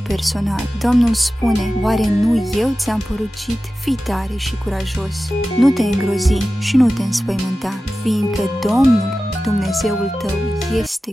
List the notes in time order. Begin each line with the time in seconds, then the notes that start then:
0.10 D#2, kick, ride
0.58 C#2, kick, hi-hat pedal, ride
0.92 ride
1.07 C2, kick, ride
1.42 G4
1.55 A#1 F#4, kick, hi-hat pedal, ride
1.89 G4
2.04 G#1 D#4, kick, ride
2.38 F#4
2.53 G1, kick, hi-hat pedal, ride
2.86 ride
3.01 F#1, kick, ride
3.33 ride
3.50 G#1, kick, hi-hat pedal, ride
3.83 ride
3.98 C2, kick, ride
4.46 B1, kick, hi-hat pedal, ride
4.80 ride
4.94 D#2, kick, ride
5.28 G#4, ride
5.43 F2, kick, hi-hat pedal, ride
5.51 F#4
5.77 G#4, ride
5.92 G2, kick, ride
5.98 F#4
6.25 kick
6.29 F#4
6.41 G#2, kick, hi-hat pedal, ride
6.89 A#2, kick, ride
7.38 C3, kick, hi-hat pedal, ride
7.72 ride
7.86 G#2, kick, ride
8.23 G#4
8.35 F#2 C5, kick, hi-hat pedal, ride
8.69 D#5, ride
8.83 G#2 E5, kick, ride
9.19 D#5
9.32 E2 F#5, kick, hi-hat pedal, ride
9.65 E5, ride
9.80 F2 F5, kick, ride
10.14 C5
10.29 D#2 G#4, kick, hi-hat pedal, ride
10.61 F4, ride
10.76 A#1 D#4, kick